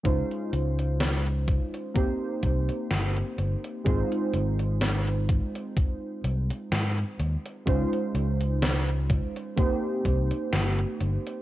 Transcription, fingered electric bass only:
X:1
M:4/4
L:1/8
Q:"Swing 16ths" 1/4=63
K:Dblyd
V:1 name="Fingered electric bass" clef=bass
D,, D,,2 z2 C,, G,,, G,,, | A,,, A,,,2 z2 C,, A,, E,, | D,, D,,2 z2 C,, G,,, G,,, |]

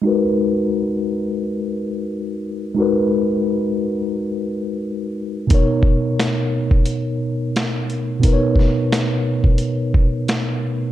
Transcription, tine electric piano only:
X:1
M:4/4
L:1/8
Q:"Swing 16ths" 1/4=88
K:G#m
V:1 name="Tine electric piano"
[G,DFAB]8 | [G,DFAB]8 | [B,,B,DAc]8 | [B,,B,DABc]8 |]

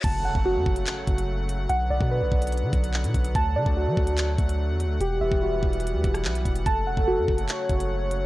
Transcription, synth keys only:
X:1
M:4/4
L:1/8
Q:1/4=145
K:F#phr
V:1 name="Synth keys"
a f F6 | f d B6 | a d F6 | G e F6 |
a f F6 |]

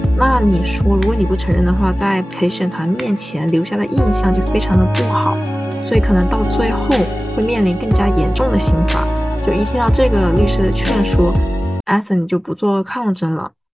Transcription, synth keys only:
X:1
M:4/4
L:1/8
Q:"Swing 16ths" 1/4=61
K:G#phr
V:1 name="Synth keys"
[E,A,CE]6- [E,A,CE] z | [G,,G,F^Bc]4 z [G,,G,F=G^G]3 | [A,,A,Fc]4 z [A,,A,Fc] [F,CE^A]2 |]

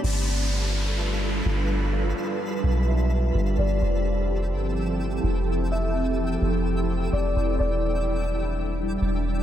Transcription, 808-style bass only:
X:1
M:4/4
L:1/8
Q:1/4=127
K:Gmix
V:1 name="808-style bass" clef=bass
G,,,6 G,,,2- | G,,, z2 B,,,3 G,,, G,,, | F,,,3 G,,,3 F,,,2- | F,,,3 F,,,3 F,,, F,,, |
E,,,6 E,,,2 |]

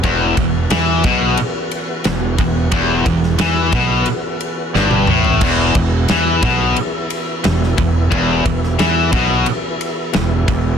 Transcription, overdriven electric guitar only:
X:1
M:4/4
L:1/8
Q:1/4=89
K:Clyd
V:1 name="Overdriven electric guitar" clef=bass
E,, E,, E, B,, z2 E,, E,, | E,, E,, E, B,, z2 G,, A,, | E,, E,, E, B,, z2 E,, E,, | E,, E,, E, B,, z2 E,, E,, |]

